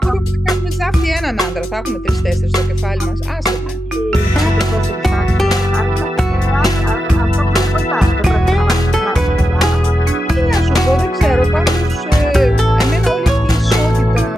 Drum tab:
CC |---------|---------|x--------|---------|
HH |xxxxxxxxx|xxxxxxxxx|-xxxxxxxx|xxxxxxxxx|
SD |--r---r--|--r---r--|-oo---o--|--o---o--|
BD |o---o----|o--------|o---oo---|o---o---o|

CC |---------|---------|---------|
HH |xxxxxxxxx|xxxxxxxxx|xxxxxxxxx|
SD |--o---o--|-oo---o-o|--o-ooo--|
BD |o---oo---|o---o---o|o---oo---|